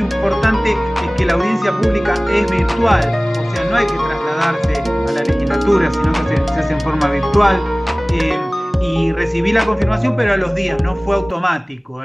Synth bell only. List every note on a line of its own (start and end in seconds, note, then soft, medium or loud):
0.32 0.53 C#6 medium
0.54 1.36 B5 medium
1.40 1.61 C#6 medium
1.62 1.82 D#6 medium
2.05 2.25 F#6 medium
2.26 3.09 F6 medium
3.78 3.98 D#6 medium
3.99 4.82 C#6 medium
5.50 5.71 F6 medium
5.72 6.54 D#6 medium
7.23 7.43 C#6 medium
7.44 8.27 B5 medium
8.31 8.51 C#6 medium
8.53 8.73 D#6 medium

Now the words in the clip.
importante es que la audiencia pública es virtual, o sea, no hay que trasladarse a la legislatura, sino que se, se hace en forma virtual. Eh, y recibí la confirmación, pero a los días, no fue automático,